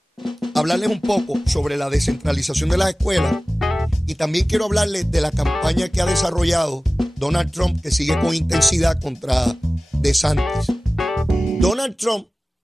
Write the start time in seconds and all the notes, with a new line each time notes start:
0.25 snare
0.42 snare
0.55 snare
0.73 snare
0.86 snare
1.03 snare
1.17 snare
1.34 snare
1.46 E1, kick, crash
1.63 closed hi-hat
1.78 closed hi-hat
1.94 A1, kick, closed hi-hat
2.08 muted fingered electric bass stroke, snare
2.25 E2, closed hi-hat
2.39 closed hi-hat
2.56 D2, closed hi-hat
2.70 E2, kick, closed hi-hat
2.86 closed hi-hat
3.00 muted fingered electric bass stroke, kick, closed hi-hat
3.17 E2 G4 A4 D5, closed hi-hat
3.31 snare
3.48 A1, closed hi-hat
3.61 E1 G4 A4 E5, closed hi-hat
3.79 D#1, closed hi-hat
3.93 E1, kick, closed hi-hat
4.09 closed hi-hat
4.23 closed hi-hat
4.40 E1, kick, closed hi-hat
4.54 snare
4.71 E2, closed hi-hat
4.84 closed hi-hat
5.02 A1, closed hi-hat
5.15 muted fingered electric bass stroke, kick, closed hi-hat
5.31 B1, closed hi-hat
5.45 G4 A4 D5, kick, closed hi-hat
5.63 B1, closed hi-hat
5.77 muted fingered electric bass stroke, snare
5.93 G1, kick, closed hi-hat
6.06 G4 A4 D5, closed hi-hat
6.24 closed hi-hat
6.38 E1, kick, closed hi-hat
6.54 closed hi-hat
6.69 closed hi-hat
6.85 G1, kick, closed hi-hat
6.99 snare
7.16 muted fingered electric bass stroke, closed hi-hat
7.30 D2, closed hi-hat
7.47 closed hi-hat
7.61 E2, kick, closed hi-hat
7.77 closed hi-hat
7.91 muted fingered electric bass stroke, kick, closed hi-hat
8.08 E2 G4 A4 D5, closed hi-hat
8.22 snare
8.39 E2, closed hi-hat
8.52 E1 G4 A4 E5, snare, closed hi-hat
8.71 D#1, closed hi-hat
8.83 E1, kick, closed hi-hat
9.01 closed hi-hat
9.15 closed hi-hat
9.32 E1, kick, closed hi-hat
9.46 muted fingered electric bass stroke, snare
9.63 E2, closed hi-hat
9.77 open hi-hat
9.94 D2, closed hi-hat
10.07 kick, closed hi-hat
10.24 G1, closed hi-hat
10.37 G4 A4 D5, kick, closed hi-hat
10.55 A1, closed hi-hat
10.68 muted fingered electric bass stroke, snare
10.86 A1, kick, closed hi-hat
10.99 G4 A4 D5, snare, closed hi-hat
11.17 D#1, closed hi-hat
11.29 E1 G3 A3 D4 F#4, kick, crash, muted conga, low conga
11.46 closed hi-hat, muted conga
11.60 kick, closed hi-hat, high conga